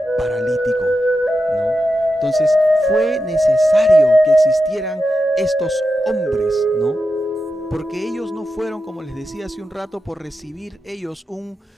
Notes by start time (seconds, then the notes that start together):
0.05 B4
1.27 E5
2.33 D#5
2.82 C#5
3.34 D#5
4.98 C#5
5.61 C5
6.26 G#4
6.93 E4